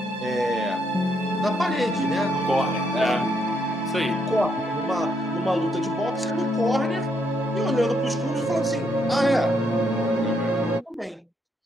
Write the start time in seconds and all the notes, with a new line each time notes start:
Already playing: C#3 G3 A3 C5 A5 C6
0.58 E4
0.94 F#3
1.69 D6
1.98 C#4
5.95 C#5
8.25 F3 A#5
8.36 A#2
8.52 D#4
9.81 G#4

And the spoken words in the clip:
é, na parede, né? No corner, é. Isso aí. Corner, numa, numa luta de boxe, no corner, e olhando para os clubes e falando assim: ah, é, Uhum. Muito bem.